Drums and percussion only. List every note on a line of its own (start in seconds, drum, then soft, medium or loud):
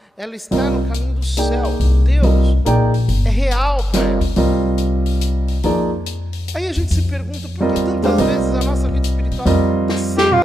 0.52 open hi-hat soft
0.94 closed hi-hat soft
1.22 open hi-hat soft
1.37 closed hi-hat soft
1.65 open hi-hat soft
1.80 open hi-hat soft
2.23 open hi-hat soft
2.66 closed hi-hat soft
2.94 open hi-hat soft
3.09 open hi-hat soft
3.51 closed hi-hat soft
3.79 open hi-hat soft
3.93 snare soft
3.93 closed hi-hat soft
4.21 kick soft
4.21 open hi-hat soft
4.36 open hi-hat soft
4.78 closed hi-hat soft
5.06 open hi-hat soft
5.21 closed hi-hat soft
5.48 open hi-hat soft
5.63 open hi-hat soft
6.06 closed hi-hat soft
6.33 open hi-hat soft
6.48 closed hi-hat soft
6.75 open hi-hat soft
6.91 open hi-hat soft
7.33 open hi-hat soft
7.76 closed hi-hat soft
8.03 open hi-hat soft
8.18 open hi-hat soft
8.61 closed hi-hat soft
8.89 kick soft
9.04 closed hi-hat soft
9.31 open hi-hat soft
9.46 open hi-hat soft
9.89 snare soft
10.18 snare soft
10.32 floor tom soft